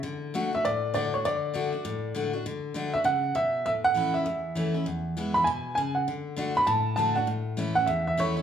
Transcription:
0.03 D3
0.34 D3 A3 D4 F#4
0.53 D4 F#4 E5
0.65 A2 D5
0.94 D3 A3 D4 F#4 D5
1.14 D4 F#4 C#5
1.25 D3 D5
1.54 D3 A3 D4 F#4
1.72 D4 F#4
1.85 A2
2.15 D3 A3 D4 F#4
2.33 D4 F#4
2.46 D3
2.74 D3 A3 D4 F#4
2.93 D4 F#4 E5
3.04 C#3 F#5
3.35 B2 E5
3.66 A2 E5
3.84 F#5
3.94 E3 A3 C#4 E4
4.14 C#4 E4 E5
4.24 E2 E5
4.55 E3 A3 C#4 E4
4.74 C#4 E4
4.86 E2
5.17 E3 G#3 B3 E4
5.34 B3 E4 B5
5.44 B2 G#5
5.75 C#3 G#5
5.95 F#5
6.08 D3
6.36 D3 A3 D4 F#4
6.55 D4 F#4 B5
6.67 A2 A5
6.96 D3 A3 D4 F#4 A5
7.16 D4 F#4 F#5
7.27 A2
7.57 E3 A3 C#4 E4
7.75 C#4 E4 F#5
7.86 E2 E5
8.07 E5
8.18 E3 A3 C#4 E4 C#5
8.37 C#4 E4

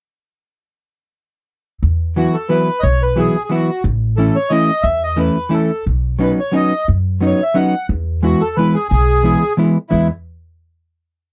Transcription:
1.83 E2
2.16 E3 F#3 B3 E4 F#4
2.34 A4
2.49 E3 F#3 B3 E4 B4
2.80 B1 C#5 D#5
3.03 B4
3.16 E3 F#3 B3 E4 G#4
3.45 G#4
3.49 E3 F#3 B3 E4 F#4
3.84 A1
4.17 E3 A3 C#4 E4 A4
4.36 C#5
4.50 E3 A3 C#4 E4 D#5
4.82 E2 E5
5.04 D#5
5.16 E3 A3 C#4 E4 B4
5.49 E3 A3 C#4 E4
5.54 A4
5.86 B1
6.19 F#3 B3 C#4 D#4
6.23 B4
6.40 C#5
6.52 F#3 B3 C#4 D#4
6.56 D#5
6.88 F#2
7.21 F#3 B3 C#4 D#4
7.27 C#5
7.42 E5
7.54 F#3 B3 C#4 D#4 F#5
7.89 E2
8.22 E3 G#3 B3 E4 F#4
8.41 A4
8.57 E3 G#3 B3 E4 B4
8.74 G#4
8.89 B1 G#4
9.23 E3 G#3 B3 E4
9.57 E3 G#3 B3 E4
9.89 E2 E3 G#3 B3 E4

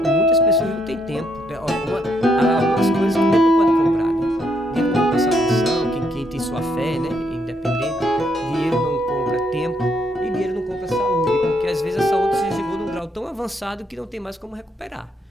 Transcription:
Already playing: E4
0.04 E2 E5
0.40 C#4
0.59 E3 A3
1.14 E2 C#5
1.67 E3 C#4 A4
1.87 C#4 A4
2.04 A3 C#4 A4
2.21 A2 B3 G4
2.41 B3 G4
2.57 E3 B3 G4
2.77 G3 E4
2.94 G3 E4
3.15 G3 E4
3.30 E3 E4
3.67 C#4
3.85 E3
4.22 C#4
4.39 E2 B3 D4 G#4
4.76 B3 D4 B4
4.94 E3 B3 G#4
5.12 D4 F#4
5.31 E4
5.49 B2 A3
5.66 B3
5.84 B3
6.02 E3
6.38 B3
6.57 E2 E3
6.93 E3
7.10 E3 E4
7.65 B2 E5
7.82 C#5
8.00 E4 G#4
8.18 E3 B4
8.35 G#4
8.53 E4 F#4
8.71 B2 B4
9.08 F#4
9.26 D#4 F#4
9.79 B2 F#4
10.15 F#4
10.34 D#4
10.71 F#4
10.89 A2 B4
11.27 A4
11.43 E3 C#4
11.97 E3 G4
12.33 C#4
12.50 E3 E4
12.87 C#4

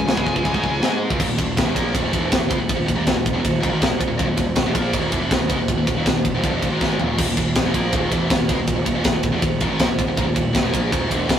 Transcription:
Already playing: G#5
0.07 C#2 C#3 G#3, snare, china
0.16 C#2 C#3 G#3, kick
0.26 C#2 C#3 G#3, kick
0.35 C#2 C#3 G#3, kick
0.45 C#2 C#3 G#3, kick, china
0.54 G#2 G#3 D#4, kick
0.63 C#2 C#3 G#3 C#4, kick
0.80 G#2 G#3 D#4 G#4, snare, china
1.10 C#2 C#3 G#3, kick
1.19 D#1 D#2 A#2, kick, crash
1.27 D#1 D#2 A#2
1.37 D#1 D#2 A#2, kick, ride
1.57 D#1 D#2 A#2, kick, snare, ride
1.65 E1 E2 B2
1.74 A#1 A#2 F3 A#3, kick, ride
1.93 D#1 D#2 A#2 D#3, kick, ride
2.12 E1 E2 B2 E3, kick, ride
2.32 kick, snare, ride
2.40 D#1 D#2 A#2
2.49 C#2 C#3 G#3, kick, ride
2.57 D#1 D#2 A#2
2.69 kick, ride
2.76 D#1 D#2 A#2
2.86 D#1 D#2 A#2, kick, ride
2.95 D#1 D#2 A#2
3.05 D#1 D#2 A#2, kick, snare, ride
3.14 D#1 D#2 A#2
3.26 kick, ride
3.33 E1 E2 B2
3.43 D#1 D#2 A#2, kick, ride
3.60 D#1 D#2 A#2, kick, ride
3.71 G#1 G#2 D#3
3.80 A#1 A#2 F3, kick, snare, ride
3.89 D#1 D#2 A#2
3.99 muted distorted electric guitar stroke, muted picked electric bass stroke, kick, ride
4.08 D#1 D#2 A#2
4.18 D#1 D#2 A#2, kick, ride
4.27 D#1 D#2 A#2
4.37 D#1 D#2 A#2, kick, ride
4.56 D#1 D#2 A#2, kick, snare, ride
4.65 E1 E2 B2
4.74 A#1 A#2 F3 A#3, kick, ride
4.92 D#1 D#2 A#2 D#3, kick, ride
5.11 E1 E2 B2 E3, kick, ride
5.31 kick, snare, ride
5.39 D#1 D#2 A#2
5.49 C#2 C#3 G#3, kick, ride
5.56 D#1 D#2 A#2
5.68 kick, ride
5.76 D#1 D#2 A#2
5.87 D#1 D#2 A#2, kick, ride
5.95 D#1 D#2 A#2
6.06 D#1 D#2 A#2, kick, snare, ride
6.14 D#1 D#2 A#2
6.25 kick, ride
6.33 E1 E2 B2
6.43 G1 G2 D3, kick, ride
6.52 E1 E2 B2
6.62 D#1 D#2 A#2, kick, ride
6.70 G#1 G#2 D#3 G#3
6.81 kick, snare
6.99 D#1 D#2 A#2 D#3, floor tom
7.18 D#1 D#2 A#2, kick, crash
7.27 D#1 D#2 A#2
7.37 D#1 D#2 A#2, kick, ride
7.55 D#1 D#2 A#2, kick, snare, ride
7.64 E1 E2 B2
7.74 A#1 A#2 F3 A#3, kick, ride
7.92 D#1 D#2 A#2 D#3, kick, ride
8.11 E1 E2 B2 E3, kick, ride
8.30 kick, snare, ride
8.39 D#1 D#2 A#2
8.49 C#2 C#3 G#3, kick, ride
8.58 D#1 D#2 A#2
8.67 kick, ride
8.76 D#1 D#2 A#2
8.85 D#1 D#2 A#2, kick, ride
8.94 D#1 D#2 A#2
9.04 D#1 D#2 A#2, kick, snare, ride
9.12 D#1 D#2 A#2
9.23 kick, ride
9.31 E1 E2 B2
9.42 D#1 D#2 A#2, kick, ride
9.60 D#1 D#2 A#2, kick, ride
9.68 G#1 G#2 D#3
9.79 A#1 A#2 F3, kick, snare, ride
9.86 D#1 D#2 A#2
9.98 muted picked electric bass stroke, muted distorted electric guitar stroke, kick, ride
10.05 D#1 D#2 A#2
10.17 D#1 D#2 A#2, kick, ride
10.24 D#1 D#2 A#2
10.34 D#1 D#2 A#2, kick, ride
10.53 D#1 D#2 A#2, kick, snare, ride
10.61 E1 E2 B2
10.70 A#1 A#2 F3 A#3, kick, ride
10.90 D#1 D#2 A#2 D#3, kick, ride
11.09 E1 E2 B2 E3, kick, ride
11.29 kick, snare, ride

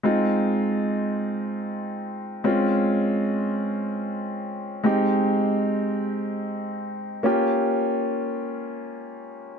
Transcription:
0.03 G#3 C4 D#4 F4
2.44 G#3 C4 C#4 F4
4.84 G#3 C4 D#4 G4
7.23 A#3 C#4 F4 G4

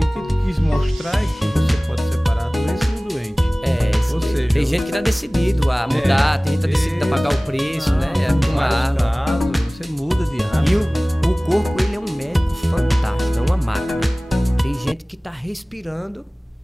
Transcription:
0.02 A#4, kick, closed hi-hat, reverse cymbal
0.16 C#3 A#3 F#4
0.30 F#1, closed hi-hat
0.58 F#1
0.72 C#3 A#3 F#4
1.14 G#1 G#3 B3 D#4 B4, kick, closed hi-hat, crash, shaker
1.28 shaker
1.41 G#2 C#5, open hi-hat, shaker
1.55 D#2 G#3 B3 D#4 B4, shaker
1.70 kick, snare, clap, closed hi-hat, shaker
1.84 shaker
1.98 G#3 B3 D#4 B4, open hi-hat, shaker
2.12 shaker
2.26 B4, kick, closed hi-hat, shaker
2.40 shaker
2.54 G#3 B3 D#4 G#4 B4, open hi-hat, shaker
2.68 G#3 B3 D#4 B4, shaker
2.82 kick, snare, clap, closed hi-hat, shaker
2.96 shaker
3.10 open hi-hat, shaker
3.24 shaker
3.38 E1 G#3 B3 E4 B4, kick, closed hi-hat, shaker
3.52 shaker
3.66 E2, open hi-hat, shaker
3.80 B1 G#3 B3 E4 B4, shaker
3.94 B4, kick, snare, clap, closed hi-hat, shaker
4.08 shaker
4.22 G#3 B3 E4 G#4, open hi-hat, shaker
4.36 shaker
4.50 kick, closed hi-hat, shaker
4.64 shaker
4.78 G#3 B3 E4 B4, open hi-hat, shaker
4.92 G#3 B3 E4 B4, shaker
5.06 kick, snare, clap, closed hi-hat, shaker
5.21 shaker
5.34 B1 F#3 B3 D#4 B4, open hi-hat, shaker
5.48 shaker
5.62 B4, kick, closed hi-hat, shaker
5.77 shaker
5.90 B2 C#5, open hi-hat, shaker
6.04 F#2 F#3 B3 D#4 B4, shaker
6.19 kick, snare, clap, closed hi-hat, shaker
6.33 shaker
6.47 F#3 B3 D#4 B4, open hi-hat, shaker
6.61 shaker
6.75 B4, kick, closed hi-hat, shaker
6.89 shaker
7.02 F#3 B3 D#4 B4, open hi-hat, shaker
7.16 F#3 B3 D#4 B4 D#5, shaker
7.31 kick, snare, clap, closed hi-hat, shaker
7.46 shaker
7.59 C#5, open hi-hat, shaker
7.73 shaker
7.86 F#1 F#3 A#3 C#4 A#4, kick, closed hi-hat, shaker
8.01 shaker
8.15 F#2 B4, open hi-hat, shaker
8.28 C#2 F#3 A#3 C#4 A#4, shaker
8.43 C#5, kick, snare, clap, closed hi-hat, shaker
8.57 shaker
8.71 F#3 A#3 C#4 A#4, open hi-hat, shaker
8.85 shaker
8.99 kick, closed hi-hat, shaker
9.13 shaker
9.27 F#3 A#3 C#4 A#4, open hi-hat, shaker
9.40 F#3 A#3 C#4 D#4, shaker
9.55 kick, snare, clap, closed hi-hat, shaker
9.69 shaker
9.83 open hi-hat, shaker
9.97 shaker
10.11 G#1 G#3 B3 D#4 B4, kick, closed hi-hat, shaker
10.25 shaker
10.39 G#2 C#5, open hi-hat, shaker
10.53 D#2 G#3 B3 D#4 B4, shaker
10.67 kick, snare, clap, closed hi-hat, shaker
10.81 shaker
10.95 G#3 B3 D#4 B4, open hi-hat, shaker
11.09 shaker
11.23 B4, kick, closed hi-hat, shaker
11.37 shaker
11.51 G#3 B3 D#4 G#4 B4, open hi-hat, shaker
11.65 G#3 B3 D#4 B4, shaker
11.79 kick, snare, clap, closed hi-hat, shaker
11.94 shaker
12.07 open hi-hat, shaker
12.21 shaker
12.35 E1 E3 G#3 B3 E4 G#4 B4, kick, closed hi-hat, shaker
12.49 shaker
12.63 E2, open hi-hat, shaker
12.77 B1 G#3 B3 E4 B4, shaker
12.91 B4, kick, snare, clap, closed hi-hat, shaker
13.05 shaker
13.19 G#3 B3 E4 B4, open hi-hat, shaker
13.33 shaker
13.47 kick, closed hi-hat, shaker
13.61 shaker
13.75 G#3 B3 E4 B4, open hi-hat, shaker
13.89 G#3 B3 E4 B4, shaker
14.03 kick, snare, clap, closed hi-hat, shaker
14.18 shaker
14.31 B1 F#3 B3 D#4 B4, open hi-hat, shaker
14.45 shaker
14.59 B4, kick, closed hi-hat, shaker
14.74 shaker
14.87 B2 C#5, open hi-hat, shaker

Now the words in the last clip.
O que quis mostrar é que você pode separar a doença do doente. É, isso Ou mesmo. Seja, tem gente que está decidido a mudar, é, tem gente que está decidido a pagar o preço, não, né? Tem tomar água. casos, você muda de hábito. E o, você... o corpo, ele é um médico fantástico, é uma máquina. Tem gente que está respirando